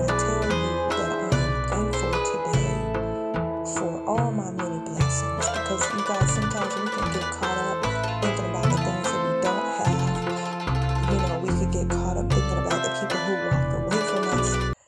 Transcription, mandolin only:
0.09 B4
0.43 B4
0.50 G#4
0.90 C5
1.33 B4
1.94 A4
2.15 G#4
2.54 E4
5.01 A4
5.42 C5 D5
5.54 C5
5.82 B4
5.93 B4
5.99 B4
6.06 B4
6.14 B4
6.20 B4
6.28 B4
6.35 B4
6.44 B4
6.51 B4
6.57 B4
6.64 B4
6.73 B4
6.79 B4
6.86 B4
6.94 B4
7.03 B4
7.10 B4
7.17 B4
7.23 B4
7.44 A4
7.84 E4
8.08 F4
8.25 E4
8.66 E4
8.74 G#4
8.81 F4
9.07 A4
9.47 G#4
9.87 F4
9.95 F4
10.02 F4
10.08 F4
10.17 F4
10.24 F4
10.30 F4
10.38 F4
10.47 F4
10.51 F4
10.61 F4
10.68 F4
10.76 F4
10.83 F4
10.91 F4
10.98 F4
11.06 F4
11.13 F4
11.20 F4
11.29 F4
12.30 A4
12.70 C5
13.11 B4
13.91 B4
13.98 B4
14.07 B4
14.16 B4
14.23 B4
14.29 B4
14.36 B4
14.44 B4
14.52 B4
14.60 B4

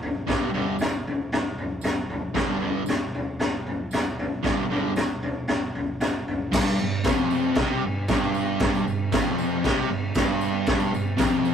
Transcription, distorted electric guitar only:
0.27 G2 D3 G3
0.54 G2 D3 G3
2.34 G2 D3 G3
2.58 G2 D3 G3
4.43 G2 D3 G3
4.70 G2 D3 G3
6.51 G2
6.81 G2
7.04 F2
7.58 C3
7.84 G2
8.09 G2
8.62 G2
8.87 G2
9.12 F2
9.64 C3
9.89 G2
10.18 G2
10.69 G2
10.94 G2
11.17 F2

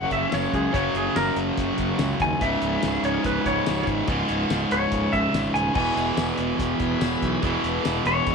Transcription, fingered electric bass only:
0.10 F#1
0.33 F#1
0.53 C#2
0.74 F#1
0.94 F#1
1.16 F#1
1.36 F#1
1.57 F#1
1.78 F#1
1.99 C#2
2.20 D#2
2.41 C#1
2.62 C#1
2.83 C#1
3.03 C#1
3.24 C#1
3.45 C#1
3.68 C#1
3.87 G#1
4.08 C#1
4.30 C#1
4.50 C#1
4.72 C#1
4.93 C#1
5.12 C#1
5.34 G#1
5.54 D#1
5.75 E1
5.97 E1
6.17 E1
6.38 E1
6.59 E1
6.80 E1
7.01 E1
7.22 B1
7.42 E1
7.64 E1
7.86 E1
8.06 E1
8.27 E1

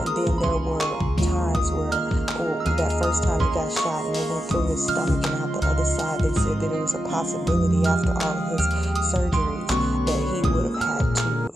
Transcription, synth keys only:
Already playing: G#3 A#3 C4 C#4 F4
1.17 D#3 G#3 A#3 C#4
1.21 F4
4.50 D#3 G#3 C4 C#4
4.54 D#4
4.60 F4
7.10 D#3 G#3 C4 C#4 F4
7.45 F3 G#3 C4 D#4
7.49 G4
9.69 D3 A3 B3 C#4 F#4
10.42 G#3 A#3 C4 C#4
10.46 F4

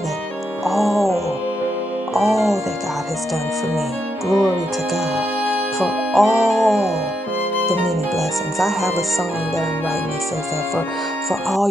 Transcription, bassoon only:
0.06 D#3
1.09 F3
2.13 A#2
3.14 D#3
4.18 G#2
7.26 F3
8.29 D#3
9.32 A#2
10.35 C#3
10.87 D#3
11.38 F3

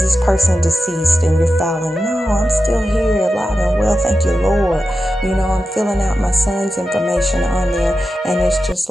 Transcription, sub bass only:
Already playing: B1
0.43 E2
0.58 E2
1.04 E2
2.26 G#1
2.87 G#1
3.03 G#1
3.49 G#1
4.10 D#2
4.25 G#1
4.71 D#1
5.32 G#1
5.48 G#1
5.94 G#1
7.16 F#1
7.77 F#1
7.93 F#1
8.39 F#1

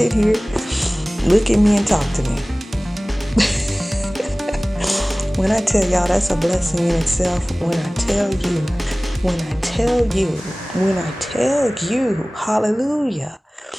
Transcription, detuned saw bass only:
0.47 F1
0.71 C2
1.18 F1
1.90 F1
2.49 C2
2.73 G1
3.09 G1
3.68 G2
4.28 G1
4.52 D1
4.99 G1
5.71 G1
6.30 D1
6.54 F1
6.90 F1
7.49 F2
8.09 F1
8.32 C2
8.80 F1
9.99 A#1
10.11 C2

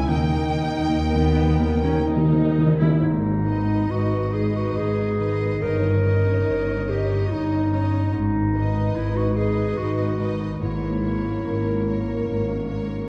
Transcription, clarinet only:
3.01 D#4
3.90 F#4
4.34 G#4
4.56 F#4
4.77 G#4
5.62 A#4
6.89 G4
7.32 D#4
8.13 D#4
8.95 E4
9.16 F#4
9.36 G#4
9.78 F#4
10.61 E4

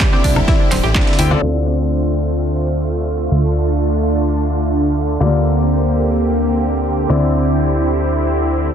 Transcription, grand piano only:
0.13 D3 C4 E4 G4 D5
0.48 D3 C4 E4 G4 D5
0.95 D3 C4 E4 G4 D5
1.19 D3 C4 E4 G4 G5
1.31 D3 C4 F4 A4 D5
1.42 D3 C4 F4 A4
5.20 D3 A#3 F4 G4 D5
7.09 D3 C4 E4 G4 D5

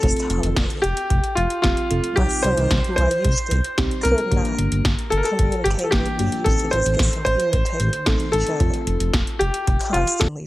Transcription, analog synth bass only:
0.03 F1
0.30 F1
0.43 F1
0.56 F1
0.83 F1
1.10 F1
1.37 F1
1.64 F1
1.90 F1
2.17 C2
2.44 C2
2.57 C2
2.71 C2
2.98 C2
3.25 C2
3.51 C2
3.78 C2
4.05 C2
4.31 G1
4.58 G1
4.72 G1
4.85 G1
5.12 G1
5.39 G1
5.65 G1
5.92 G1
6.19 G1
6.46 A1
6.73 A1
6.86 A1
6.99 A1
7.26 A1
7.53 A1
7.80 A1
8.07 A1
8.33 A1
8.60 F1
8.87 F1
9.00 F1
9.14 F1
9.41 F1
9.67 F1
9.94 F1
10.21 F1

